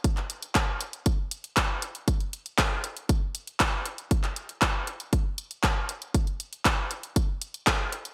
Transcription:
\new DrumStaff \with { instrumentName = "Drums" } \drummode { \time 4/4 \tempo 4 = 118 <hh bd>16 <hc hh>16 hh16 hh16 <hc hh bd>8 hh16 hh16 <hh bd>8 hh16 hh16 <hc hh bd>8 hh16 hh16 | <hh bd>16 hh16 hh16 hh16 <hc hh bd>8 hh16 hh16 <hh bd>8 hh16 hh16 <hc hh bd>8 hh16 hh16 | <hh bd>16 <hc hh>16 hh16 hh16 <hc hh bd>8 hh16 hh16 <hh bd>8 hh16 hh16 <hc hh bd>8 hh16 hh16 | <hh bd>16 hh16 hh16 hh16 <hc hh bd>8 hh16 hh16 <hh bd>8 hh16 hh16 <hc hh bd>8 hh16 hh16 | }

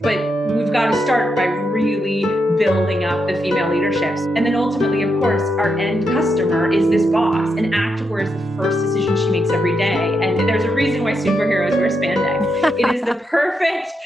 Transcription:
<<
  \new Staff \with { instrumentName = "Harp" } { \time 6/8 \key g \lydian \tempo 4. = 46 d''4 b'8 b'4 a'8 | cis''4 b'8 b'4 g'8 | b'4 a'8 e'4.~ | e'4 g'8 a'8 b'8 a'8 |
b'4 d''8 cis''8 b'4 | }
  \new Staff \with { instrumentName = "Nylon-string guitar" } { \clef bass \time 6/8 \key g \lydian d8 a8 fis'8 a8 d'8 a8 | g,8 d8 d'8 d8 b8 d8 | g,8 e8 b8 e8 g8 e8 | a,8 d8 a8 a,8 e8 cis'8 |
g,8 d8 g8 b4. | }
>>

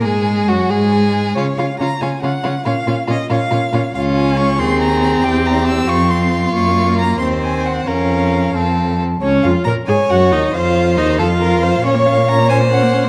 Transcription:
<<
  \new Staff \with { instrumentName = "Violin" } { \time 6/8 \key bes \minor \tempo 4. = 92 aes''4 ges''8 aes''4. | des''8 f''8 bes''8 aes''8 ges''4 | f''4 ees''8 f''4. | f''8 aes''8 des'''8 c'''8 bes''4 |
g''8 bes''8 e'''8 des'''8 c'''4 | des'''4 bes''8 c'''8 aes''8 ges''8 | f''2~ f''8 r8 | des''8 f''8 bes''8 aes''8 ges''8 ees''8 |
f''4 ees''8 f''4. | des''8 f''8 bes''8 aes''8 ges''4 | }
  \new Staff \with { instrumentName = "Violin" } { \time 6/8 \key bes \minor aes'4 ges'8 aes'4. | f'8 f'8 f'8 f'8 f'8 f'8 | f'8 f'8 f'8 f'8 f'8 f'8 | f'4. aes'4. |
g'4. f'4.~ | f'4. c''4. | bes'4. a'4 r8 | r4. des''4. |
c''4. a'8 bes'8 c''8 | des''4. c''4. | }
  \new Staff \with { instrumentName = "Viola" } { \time 6/8 \key bes \minor aes4 ges8 aes4. | des'8 des'8 des'8 des'8 des'8 des'8 | des'8 des'8 des'8 des'8 des'8 des'8 | des'4. c'4.~ |
c'2. | bes4. c'4. | des'4. c'4 r8 | des'8 f'8 bes'8 aes'8 ges'8 ees'8 |
f'4 ees'8 f'4. | des'16 bes16 des'16 bes16 des'16 bes16 des'16 bes16 des'16 bes16 des'16 bes16 | }
  \new Staff \with { instrumentName = "Cello" } { \clef bass \time 6/8 \key bes \minor aes,4 ges,8 aes,4. | des8 des8 des8 des8 des8 des8 | bes,8 bes,8 bes,8 bes,8 bes,8 bes,8 | des,4. ees,4. |
e,4. f,4. | ges,4. ees,4. | f,4. f,4. | des,8 f,8 bes,8 aes,8 ges,8 ees,8 |
f,4 ees,8 f,4. | bes,2. | }
>>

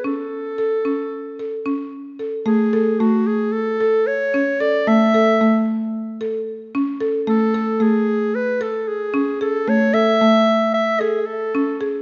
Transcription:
<<
  \new Staff \with { instrumentName = "Clarinet" } { \time 9/8 \key a \major \tempo 4. = 75 a'2.~ a'8 r4 | gis'4 fis'8 gis'8 a'4 cis''4 d''8 | e''4. r2. | a'4 gis'4 b'8 a'8 gis'4 a'8 |
cis''8 e''4. e''8 gis'8 a'4 r8 | }
  \new Staff \with { instrumentName = "Marimba" } { \time 9/8 \key a \major cis'4 a'8 cis'4 a'8 cis'4 a'8 | a8 a'8 a4 r8 a'4 cis'8 a'8 | a8 a'8 a4 r8 a'4 cis'8 a'8 | a8 a'8 a4 r8 a'4 cis'8 gis'8 |
a8 a'8 a4 r8 a'4 cis'8 gis'8 | }
>>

